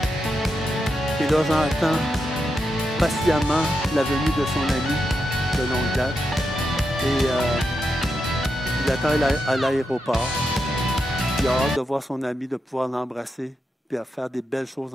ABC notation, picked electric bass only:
X:1
M:4/4
L:1/8
Q:1/4=142
K:Edor
V:1 name="Picked electric bass" clef=bass
F,,, F,,, F,,,2 C,,2 F,,, F,,, | D,, D,, D,, D,, A,,,2 E,, =F,,, | F,,, F,,, F,, F,,, F,,, F,,, E,,, F,,, | F,,, F,,, F,,, F,,, F,,, F,,, F,,, E,,, |
E,,, E,,, E,, E,,, E,,, E,,, D,, E,,, | B,,, B,,, B,,, B,,, z4 | E,,, E,,, D,, B,,, E,,, B,,, C,, D,, |]